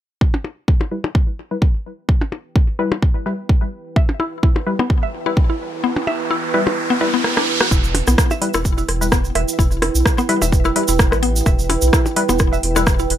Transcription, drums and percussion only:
0.21 kick
0.34 percussion blips
0.45 percussion blips
0.68 kick
0.81 percussion blips
1.04 percussion blips
1.15 kick
1.62 kick
2.09 kick
2.21 percussion blips
2.32 percussion blips
2.56 kick
2.92 percussion blips
3.02 kick
3.49 kick
3.96 kick
4.09 percussion blips
4.20 percussion blips
4.43 kick
4.56 percussion blips
4.79 percussion blips
4.90 kick
5.37 kick
5.96 percussion blips
6.07 percussion blips
6.67 percussion blips
7.24 cross-stick
7.37 cross-stick
7.61 cross-stick
7.71 kick, cabasa
7.84 cabasa
7.95 open hi-hat, percussion blips
8.07 cross-stick, cabasa
8.18 kick, cross-stick, cabasa
8.31 percussion blips, cabasa
8.42 open hi-hat
8.54 cross-stick, percussion blips, cabasa
8.65 kick, cabasa
8.78 cabasa
8.89 cross-stick, open hi-hat
9.02 cabasa
9.12 kick, cross-stick, cabasa
9.25 cabasa
9.35 cross-stick, open hi-hat
9.48 cabasa
9.59 kick, cabasa
9.71 cabasa
9.82 cross-stick, open hi-hat, percussion blips
9.95 cabasa
10.06 kick, cross-stick, cabasa
10.18 cross-stick, cabasa
10.29 open hi-hat
10.42 percussion blips, cabasa
10.52 kick, cabasa
10.65 cross-stick, cabasa
10.76 open hi-hat
10.88 cabasa
10.99 kick, cross-stick, cabasa
11.12 cross-stick, cabasa
11.23 open hi-hat
11.36 cabasa
11.46 kick, cross-stick, cabasa
11.59 cabasa
11.70 open hi-hat, percussion blips
11.82 cabasa
11.93 kick, cross-stick, cabasa
12.06 percussion blips, cabasa
12.16 open hi-hat
12.29 percussion blips, cabasa
12.39 kick, cross-stick, cabasa
12.53 cabasa
12.63 open hi-hat
12.76 cross-stick, cabasa
12.87 kick, cross-stick, cabasa
12.99 cabasa
13.10 open hi-hat

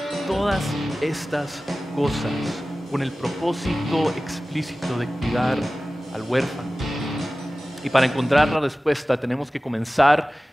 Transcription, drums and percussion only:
0.10 snare, tambourine
0.31 floor tom, tambourine
0.51 kick, crash
0.90 snare, open hi-hat
1.29 open hi-hat
1.68 snare, open hi-hat
2.07 kick, open hi-hat
2.46 snare, open hi-hat
2.86 open hi-hat
3.25 snare, open hi-hat
3.36 snare
3.65 kick, open hi-hat
4.05 snare, open hi-hat
4.45 open hi-hat
4.82 snare, open hi-hat
5.22 kick, open hi-hat
5.62 snare, open hi-hat
6.02 open hi-hat
6.40 snare, open hi-hat
6.79 kick, crash, tambourine
7.00 tambourine
7.10 tambourine
7.18 snare, open hi-hat, tambourine
7.38 tambourine
7.58 open hi-hat, tambourine
7.97 snare, open hi-hat, tambourine
8.08 tambourine
8.18 tambourine
8.38 kick, open hi-hat, tambourine

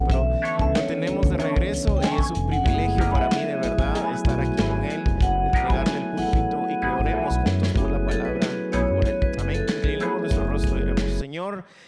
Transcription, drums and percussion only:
0.10 kick, closed hi-hat
0.45 closed hi-hat
0.59 kick, closed hi-hat
0.75 snare, clap, closed hi-hat
1.07 closed hi-hat
1.23 kick, closed hi-hat
1.40 closed hi-hat
1.56 kick
1.74 closed hi-hat
1.87 kick, closed hi-hat
2.02 snare, clap, closed hi-hat
2.18 kick
2.35 closed hi-hat
2.53 closed hi-hat
2.66 kick, closed hi-hat
2.98 kick, closed hi-hat
3.15 kick
3.31 snare, clap, closed hi-hat
3.63 closed hi-hat
3.78 kick, closed hi-hat
3.95 closed hi-hat
4.25 kick
4.29 closed hi-hat
4.45 closed hi-hat
4.57 snare, clap, closed hi-hat
4.90 closed hi-hat
5.06 kick, closed hi-hat
5.21 kick, closed hi-hat
5.53 kick, closed hi-hat
5.70 kick, closed hi-hat
5.86 snare, clap, closed hi-hat
6.17 open hi-hat
6.33 kick, closed hi-hat
7.46 snare
7.63 snare
7.76 kick, closed hi-hat
8.11 closed hi-hat
8.42 snare, clap, closed hi-hat
8.73 closed hi-hat
9.02 kick, closed hi-hat
9.22 kick
9.39 closed hi-hat
9.54 closed hi-hat
9.68 snare, clap, closed hi-hat
9.84 kick
10.00 closed hi-hat
10.31 kick, closed hi-hat
10.64 kick, closed hi-hat
10.97 snare, clap, closed hi-hat

